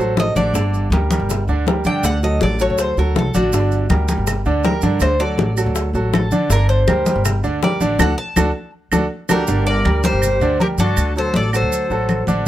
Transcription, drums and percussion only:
0.00 maracas
0.17 high bongo, low bongo, high conga, maracas
0.36 high bongo, high conga, maracas
0.55 high bongo, maracas
0.74 high conga, maracas
0.92 high bongo, high conga, maracas
1.11 high bongo, high conga, maracas
1.30 high bongo, high conga, low conga, maracas
1.48 high bongo, high conga, maracas
1.66 high bongo, low bongo, high conga, maracas
1.84 high conga, maracas
2.04 high bongo, maracas
2.23 high conga, maracas
2.41 high bongo, high conga, maracas
2.59 high bongo, maracas
2.78 high bongo, high conga, maracas
2.97 high bongo, high conga, maracas
3.15 high bongo, low bongo, high conga, maracas
3.34 high conga, maracas
3.53 high bongo, maracas
3.71 high conga, maracas
3.90 high bongo, high conga, claves, maracas
4.08 high bongo, high conga, maracas
4.27 high bongo, high conga, low conga, claves, maracas
4.45 high bongo, high conga, maracas
4.64 high bongo, low bongo, high conga, maracas
4.82 high bongo, high conga, maracas
5.00 high bongo, claves, maracas
5.19 high conga, maracas
5.38 high bongo, high conga, maracas
5.57 high bongo, claves, maracas
5.75 high bongo, high conga, maracas
5.94 high bongo, high conga, maracas
6.13 high bongo, low bongo, high conga, claves, maracas
6.31 high bongo, high conga, maracas
6.50 high bongo, high conga, maracas
6.69 high conga, maracas
6.88 high bongo, high conga, claves, maracas
7.06 high bongo, high conga, maracas
7.25 high bongo, high conga, low conga, claves, maracas
7.44 high bongo, high conga, maracas
7.63 high bongo, low bongo, high conga, maracas
7.81 high bongo, high conga, maracas
7.99 low bongo, high conga, claves, maracas
8.36 low bongo, high conga, claves, maracas
8.92 low bongo, high conga, claves, maracas
9.29 low bongo, high conga, claves, maracas
9.47 high conga, maracas
9.67 high conga, maracas
9.85 high conga, claves, maracas
10.04 high conga, maracas
10.22 high conga, low conga, claves, maracas
10.41 high conga, low conga, maracas
10.60 high conga, maracas
10.78 high conga, maracas
10.97 claves, maracas
11.16 high conga, maracas
11.34 high conga, maracas
11.53 claves, maracas
11.71 high conga, maracas
11.90 high conga, maracas
12.09 high conga, claves, maracas
12.27 high conga, maracas

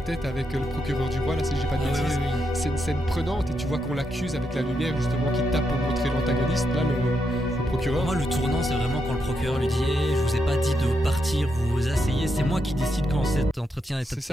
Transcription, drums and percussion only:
0.59 taiko
1.23 taiko
2.73 taiko
3.37 taiko
4.22 taiko
4.87 taiko
5.51 taiko
7.02 taiko
7.66 taiko
8.52 taiko
9.16 taiko
9.80 taiko
11.30 taiko
11.94 taiko
12.37 taiko mid
13.01 taiko mid
13.44 taiko

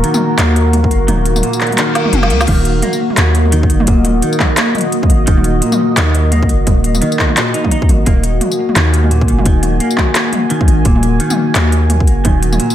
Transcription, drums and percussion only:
0.04 closed hi-hat
0.14 mid tom, tambourine
0.39 clap, closed hi-hat, mid tom
0.56 closed hi-hat
0.73 closed hi-hat, mid tom
0.84 kick
0.91 closed hi-hat
1.08 closed hi-hat, mid tom
1.25 closed hi-hat
1.36 mid tom, tambourine
1.43 closed hi-hat
1.53 tambourine
1.60 clap, closed hi-hat
1.67 closed hi-hat
1.71 closed hi-hat, mid tom
1.78 clap, closed hi-hat
1.95 snare, closed hi-hat
2.06 mid tom
2.13 closed hi-hat, mid tom
2.23 snare
2.30 closed hi-hat, mid tom
2.41 snare, tambourine
2.48 kick, closed hi-hat, mid tom, crash
2.65 closed hi-hat
2.82 closed hi-hat, mid tom
2.93 tambourine
3.10 mid tom
3.17 clap, closed hi-hat
3.35 closed hi-hat
3.45 mid tom
3.52 closed hi-hat
3.63 kick
3.70 closed hi-hat
3.80 mid tom
3.87 kick, closed hi-hat
4.05 closed hi-hat, mid tom
4.22 closed hi-hat
4.33 tambourine
4.40 kick, clap, mid tom
4.57 clap, closed hi-hat
4.75 closed hi-hat, mid tom
4.78 closed hi-hat
4.81 closed hi-hat
4.92 closed hi-hat
5.03 kick, mid tom
5.10 closed hi-hat
5.27 kick, closed hi-hat
5.37 mid tom
5.44 closed hi-hat
5.62 closed hi-hat
5.72 mid tom, tambourine
5.97 clap, closed hi-hat, mid tom
6.15 closed hi-hat
6.32 closed hi-hat, mid tom
6.43 kick
6.49 closed hi-hat
6.67 kick, closed hi-hat, mid tom
6.84 closed hi-hat
6.95 mid tom, tambourine
7.02 closed hi-hat
7.12 tambourine
7.19 kick, clap
7.30 mid tom
7.37 clap, closed hi-hat
7.54 closed hi-hat
7.64 kick, mid tom
7.71 closed hi-hat
7.82 kick
7.89 closed hi-hat, mid tom
8.06 kick, closed hi-hat, mid tom
8.24 closed hi-hat
8.41 closed hi-hat, mid tom
8.52 tambourine
8.69 mid tom
8.76 clap, closed hi-hat
8.94 closed hi-hat
9.04 mid tom
9.11 closed hi-hat
9.21 kick
9.28 closed hi-hat
9.39 mid tom
9.46 kick, closed hi-hat
9.63 closed hi-hat, mid tom
9.80 closed hi-hat
9.91 tambourine
9.98 kick, clap, mid tom
10.15 clap, closed hi-hat
10.33 closed hi-hat, mid tom
10.50 closed hi-hat
10.61 kick, mid tom
10.68 closed hi-hat
10.85 kick, closed hi-hat
10.96 mid tom
11.03 closed hi-hat
11.20 closed hi-hat
11.30 mid tom, tambourine
11.55 clap, closed hi-hat, mid tom
11.72 closed hi-hat
11.90 closed hi-hat, mid tom
12.00 kick
12.07 closed hi-hat
12.25 kick, closed hi-hat, mid tom
12.43 closed hi-hat
12.53 mid tom, tambourine
12.60 closed hi-hat
12.70 tambourine

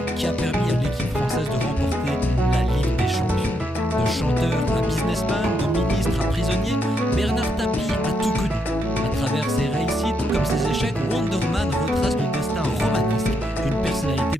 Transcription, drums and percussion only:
0.07 high bongo, high conga, high timbale, long guiro, claves, maracas
0.23 high bongo, high conga, maracas
0.38 high bongo, high conga, high timbale, short guiro, maracas
0.53 high bongo, high conga, low conga, high timbale, short guiro, claves, maracas
0.69 high bongo, high conga, low conga, long guiro, maracas
0.84 low bongo, high conga, high timbale
1.00 low bongo, high conga, high timbale, short guiro, claves, maracas
1.15 low bongo, high conga, short guiro, maracas
1.30 high bongo, long guiro, maracas
1.46 high bongo, high conga, high timbale
1.61 high bongo, high conga, high timbale, short guiro, claves, maracas
1.76 high bongo, high conga, short guiro, maracas
1.91 high bongo, high conga, high timbale, long guiro, maracas
2.07 high bongo, high conga, high timbale, claves
2.22 high bongo, low bongo, high conga, short guiro, maracas
2.37 high conga, short guiro, maracas
2.53 high bongo, high conga, high timbale, long guiro, claves, maracas
2.68 high bongo, high conga
2.83 high bongo, high conga, high timbale, short guiro, maracas
2.99 high bongo, high conga, low conga, high timbale, short guiro, claves, maracas
3.14 high bongo, high conga, long guiro, maracas
3.29 high bongo, high conga, high timbale, maracas
3.44 high bongo, low bongo, high conga, high timbale, short guiro, claves, maracas
3.60 high conga, short guiro, maracas
3.75 high bongo, high conga, long guiro, maracas
3.91 high bongo, high conga, high timbale, maracas
4.06 high bongo, high conga, high timbale, short guiro, claves, maracas
4.21 high bongo, high conga, short guiro, maracas
4.36 high bongo, high timbale, long guiro, maracas
4.51 high bongo, high conga, high timbale, claves
4.67 high bongo, low bongo, high conga, low timbale, short guiro, maracas
4.83 high conga, short guiro, maracas
4.98 high bongo, high timbale, long guiro, claves, maracas
5.13 high bongo, high conga
5.29 high bongo, high conga, high timbale, short guiro, maracas
5.44 high bongo, high conga, low conga, high timbale, short guiro, claves, maracas
5.59 high bongo, high conga, low conga, high timbale, maracas
5.75 high bongo, high conga, maracas
5.90 low bongo, high conga, low timbale, short guiro, claves, maracas
6.05 low bongo, high conga, low timbale, short guiro, maracas
6.21 high bongo, high conga, long guiro, maracas
6.36 high bongo, high conga, high timbale
6.51 high bongo, high conga, high timbale, short guiro, claves, maracas
6.66 high bongo, high conga, short guiro, maracas
6.81 high bongo, high conga, high timbale, long guiro, maracas
6.97 high bongo, high conga, high timbale, claves, maracas
7.12 high bongo, low bongo, high conga, low timbale, short guiro, maracas
7.28 high conga, short guiro, maracas
7.43 high bongo, high conga, high timbale, long guiro, claves, maracas
7.58 high bongo, high conga
7.73 high bongo, high conga, high timbale, short guiro, maracas
7.89 high bongo, high conga, low conga, high timbale, short guiro, claves, maracas
8.04 high bongo, high conga, long guiro, maracas
8.19 high bongo, high conga, high timbale
8.35 high bongo, low bongo, high conga, high timbale, short guiro, claves, maracas
8.50 short guiro, maracas
8.66 high bongo, high conga, long guiro, maracas
8.81 high bongo, high conga, high timbale
8.96 high bongo, high conga, high timbale, short guiro, claves, maracas
9.11 high bongo, high conga, short guiro, maracas
9.27 high bongo, high conga, high timbale, long guiro, maracas
9.42 high bongo, high conga, high timbale, claves, maracas
9.58 high bongo, low bongo, high conga, short guiro, maracas
9.73 high conga, short guiro, maracas
9.88 high bongo, high timbale, long guiro, claves, maracas
10.03 high bongo, high conga
10.19 high bongo, high conga, short guiro, maracas
10.29 low timbale
10.34 high bongo, high conga, low conga, short guiro, claves, maracas
10.40 low timbale
10.49 high bongo, high conga, low timbale, long guiro, maracas
10.60 low timbale
10.65 high bongo, high conga, maracas
10.71 low timbale
10.80 high bongo, low bongo, high conga, low timbale, short guiro, claves, maracas
10.95 high conga, short guiro, maracas
11.01 low timbale
11.11 high bongo, high conga, long guiro, maracas
11.26 high bongo, high conga, high timbale
11.41 high bongo, high conga, high timbale, short guiro, claves, maracas
11.57 high bongo, high conga, short guiro, maracas
11.72 high bongo, high conga, high timbale, long guiro, maracas
11.88 high bongo, high conga, high timbale, claves
12.03 high bongo, low bongo, high conga, short guiro, maracas
12.18 high conga, short guiro, maracas
12.33 high bongo, high timbale, long guiro, claves, maracas
12.49 high bongo, high conga, maracas
12.64 high bongo, high conga, high timbale, short guiro, maracas
12.79 high bongo, high conga, low conga, high timbale, short guiro, claves, maracas
12.95 high bongo, high conga, low conga, long guiro, maracas
13.11 high bongo, high conga, high timbale
13.25 high bongo, low bongo, high conga, high timbale, low timbale, short guiro, claves, maracas
13.41 short guiro, maracas
13.56 high bongo, high conga, long guiro, maracas
13.71 high bongo, high conga, high timbale
13.87 high bongo, high conga, high timbale, short guiro, claves, maracas
14.02 high bongo, high conga, short guiro, maracas
14.17 high bongo, high conga, high timbale, long guiro, maracas

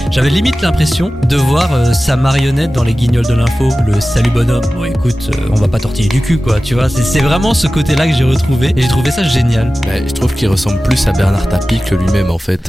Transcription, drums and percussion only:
0.07 kick
0.22 cross-stick, shaker
0.45 kick, shaker
0.53 finger snap
0.92 kick, cross-stick, shaker
1.23 kick
1.38 shaker
1.61 finger snap, kick, shaker
1.85 shaker
1.93 kick
2.08 shaker
2.31 shaker
2.39 finger snap
2.78 kick, cross-stick, shaker
3.09 kick
3.24 shaker
3.47 finger snap, shaker
3.70 shaker
3.79 kick
3.93 cross-stick, shaker
4.17 shaker
4.25 finger snap
4.63 kick, cross-stick, shaker
4.95 kick
5.10 shaker
5.33 finger snap, shaker
5.56 shaker
5.64 kick
5.79 shaker
6.02 shaker
6.11 finger snap
6.49 kick, cross-stick, shaker
6.81 kick
6.96 shaker
7.19 finger snap, shaker
7.43 shaker
7.51 kick
7.66 cross-stick, shaker
7.89 kick, shaker
7.97 finger snap
8.35 kick, cross-stick, shaker
8.67 kick
8.82 shaker
9.05 finger snap, kick, shaker
9.29 shaker
9.36 kick
9.52 shaker
9.75 shaker
9.83 finger snap
10.21 kick, cross-stick, shaker
10.52 kick
10.68 shaker
10.91 finger snap, shaker
11.15 shaker
11.22 kick
11.38 cross-stick, shaker
11.61 shaker
11.69 finger snap
12.08 kick, cross-stick, shaker

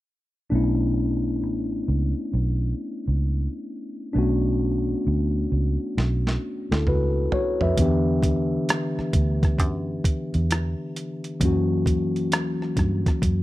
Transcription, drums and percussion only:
5.98 snare
6.27 snare
6.72 snare
6.87 mid tom
7.32 floor tom
7.61 floor tom
7.77 kick, closed hi-hat
8.23 kick, closed hi-hat
8.69 cross-stick, closed hi-hat
8.99 cross-stick
9.13 kick, closed hi-hat
9.43 kick, cross-stick, closed hi-hat
9.58 kick, closed hi-hat
10.04 kick, closed hi-hat
10.34 closed hi-hat
10.51 cross-stick, closed hi-hat
10.96 closed hi-hat
11.24 closed hi-hat
11.41 kick, closed hi-hat
11.86 kick, closed hi-hat
12.16 closed hi-hat
12.32 cross-stick, closed hi-hat
12.62 cross-stick
12.77 kick, cross-stick, closed hi-hat
13.06 kick, cross-stick, closed hi-hat
13.22 kick, closed hi-hat

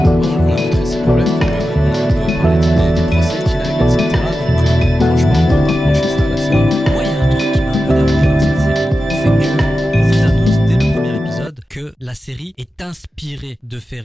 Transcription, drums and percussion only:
0.05 kick, shaker
0.23 open hi-hat, muted conga, low conga, shaker
0.58 open hi-hat, muted conga, claves, shaker
0.73 kick, shaker
0.92 open hi-hat, shaker
1.26 open hi-hat, high conga, shaker
1.41 kick, cross-stick, claves, shaker
1.60 open hi-hat, muted conga, shaker
1.94 open hi-hat, shaker
2.10 kick, shaker
2.28 open hi-hat, high conga, claves, shaker
2.63 open hi-hat, shaker
2.78 kick, shaker
2.97 open hi-hat, muted conga, low conga, shaker
3.12 claves
3.30 open hi-hat, shaker
3.46 kick, shaker
3.65 open hi-hat, low conga, shaker
3.99 open hi-hat, high conga, claves, shaker
4.14 kick, cross-stick, shaker
4.33 open hi-hat, shaker
4.66 open hi-hat, shaker
4.82 kick, claves, shaker
5.01 open hi-hat, high conga, shaker
5.35 open hi-hat, shaker
5.50 kick, shaker
5.69 open hi-hat, muted conga, low conga, claves, shaker
6.03 open hi-hat, muted conga, shaker
6.18 kick, shaker
6.37 open hi-hat, shaker
6.52 claves
6.71 open hi-hat, high conga, shaker
6.86 kick, cross-stick, shaker
7.05 open hi-hat, muted conga, shaker
7.39 open hi-hat, claves, shaker
7.55 kick, shaker
7.73 open hi-hat, high conga, shaker
8.07 open hi-hat, shaker
8.23 kick, claves, shaker
8.42 open hi-hat, muted conga, low conga, shaker
8.75 open hi-hat, shaker
8.91 kick, shaker
9.10 open hi-hat, low conga, claves, shaker
9.44 open hi-hat, muted conga, high conga, shaker
9.59 kick, cross-stick, shaker
9.78 open hi-hat, shaker
9.93 claves
10.12 open hi-hat, shaker
10.27 kick, shaker
10.46 open hi-hat, high conga, shaker
10.80 open hi-hat, claves, shaker
11.15 muted conga, low conga

